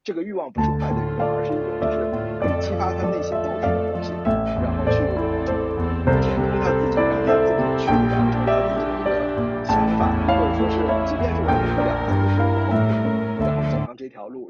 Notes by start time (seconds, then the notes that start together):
0.57 D2 A5
0.89 A2 A3 F4
1.20 D2 A4 D5 F5
1.49 A3 F4
1.82 D2 A4 D5 E5
2.12 A2 A3 F4
2.42 F2 A3 A4 D5
2.72 F3 A3 A4
3.03 F2 A4 D5
3.32 A3 F4 A4 E5
3.63 F2 A4 D5 F5
3.95 F3 A3 A4
4.25 A1 A2 E5
4.55 E2 C4 A4
4.87 A2 A4 C5 D5
5.17 C4 E4 A4
5.47 A2 A4 C5
5.77 E2 C4 A4
6.07 C2 C3 C4 A4 C5
6.37 C3 C4 A4
6.66 C3 A4 C5
6.97 C4 E4 A4 D5
7.27 C3 A4 C5 E5
7.57 C3 C4 A4
7.87 A#1 A#2 D3 G4 G5
8.02 G3
8.18 A#2 A#3
8.32 D4
8.46 A#3 G4 D5 E5
8.62 G3
8.76 D3 D4
8.90 G3
9.06 A#3 G4 D5
9.21 D4
9.36 A#2 A#3
9.53 G3
9.69 A1 A2 C#3 E4 A5
9.85 E3
10.00 E2 A3
10.15 C#4
10.28 A3 E4 C#5 F5
10.46 E3
10.59 C#3 A3
10.74 E3
10.88 A3 E4 C#5 E5
11.05 C#4
11.18 E2 A3
11.33 E3
11.47 A#1 A#2 D3 A#4 G5
11.63 F3
11.77 A#3 D4 D5
11.94 D4
12.08 G2 E3
12.23 G3
12.38 A#3 E4 A#4 F5
12.55 E4
12.70 A2 E3 E5
12.88 G3
13.03 A3 C#4 A#4
13.21 C#4
13.38 D2 D3 A4 E5
13.56 F3
13.73 A2 A3